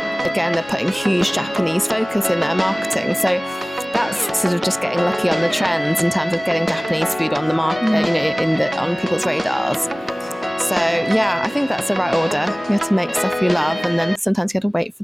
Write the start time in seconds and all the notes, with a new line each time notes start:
Already playing: C#2 C#3 E3 G#3 C#4 E4 G#4 E5 F#5
0.19 C#2 B3, closed hi-hat
0.38 E5
0.53 C#2 C#3 G#3 C#4 C#5, kick, closed hi-hat
0.88 C#2 C#5, muted clean electric guitar stroke, kick, closed hi-hat
1.05 B3
1.22 C#2 C#3 G#3 C#4, muted clean electric guitar stroke, snare, closed hi-hat, tambourine
1.39 G#3
1.56 F1 G#3 C#4 E4 G#4 E5, closed hi-hat
1.90 F#1 F#3 A3 C#4 E4 F#4 A4 E5, kick, closed hi-hat
2.23 F#1 C#4 F#4 A4 C#5 E5, muted clean electric guitar stroke, closed hi-hat
2.42 A3, closed hi-hat
2.59 F#1 E5, snare, closed hi-hat, tambourine
2.93 F#1 A3, kick, closed hi-hat
3.11 E5
3.27 F#1 F#3 C#4 F#4 C#5, closed hi-hat
3.61 F#1 C#5, muted clean electric guitar stroke, closed hi-hat
3.78 B3
3.95 F#1 F#3 B3 C#4 F#4, snare, closed hi-hat, tambourine
4.29 F1 C#4 F#4 A4 E5, muted clean electric guitar stroke, kick, closed hi-hat
4.46 C#4
4.62 F#1 D#3 F#3 C#4 F#4 A4 E5, kick, closed hi-hat
4.97 F#1 C#4 F#4 A4 C#5 E5, muted clean electric guitar stroke, closed hi-hat
5.13 G#3, closed hi-hat
5.31 F#1 E5, snare, closed hi-hat, tambourine
5.51 D#5
5.65 F#1 A3 E5, kick, closed hi-hat
5.99 F#1 F#3 C#4 F#4, kick, closed hi-hat
6.33 F#1, muted clean electric guitar stroke, kick, closed hi-hat
6.51 G#3
6.67 F#1 F#3 C#4 F#4, muted clean electric guitar stroke, snare, closed hi-hat, tambourine
6.85 A3
7.01 F1 F#3 C#4 F#4 A4 E5, closed hi-hat
7.19 closed hi-hat
7.34 F#1 B2 E3 F#3 B3 E4 F#4 E5, kick, closed hi-hat
7.70 F#1 B3 E4 F#4 D#5 F#5, muted clean electric guitar stroke, closed hi-hat
7.87 B3, closed hi-hat
8.04 F#1 E5, snare, closed hi-hat, tambourine
8.38 F#1 B3, kick, closed hi-hat
8.57 E5
8.72 F#1 B2 F#3 B3 C#4 C#5, closed hi-hat
9.06 F#1 C#5, muted clean electric guitar stroke, closed hi-hat
9.23 B3
9.40 F#1 B2 F#3 B3, snare, closed hi-hat, tambourine
9.74 F1 B3 E4 F#4 E5, muted clean electric guitar stroke, kick, closed hi-hat
9.91 C#4
10.07 F#1 B2 F#3 B3 E4 F#4 C#5, kick, closed hi-hat
10.11 B3
10.42 F#1 B3 E4 F#4 C#5 E5, muted clean electric guitar stroke, closed hi-hat
10.60 B3
10.76 F#1 E5, snare, closed hi-hat, tambourine
11.11 F#1 B3, closed hi-hat
11.29 E5
11.44 F#1 B2 F#3 B3 C#4 C#5, kick, closed hi-hat
11.78 F#1 C#5, muted clean electric guitar stroke, kick, closed hi-hat
11.96 B3
12.12 F#1 B2 F#3 B3, muted clean electric guitar stroke, snare, closed hi-hat, tambourine
12.31 G#3
12.47 E1 B2 E3 G#3 B3 E4 G#4 D#5, kick, closed hi-hat
12.64 closed hi-hat
12.81 E4, closed hi-hat
13.09 C#5
13.15 E1 B3 E4 G#4 B4 D#5, muted clean electric guitar stroke, closed hi-hat
13.32 B3
13.49 E1 D#5, snare, closed hi-hat, tambourine
13.84 E1 B3, kick, closed hi-hat
14.01 D#5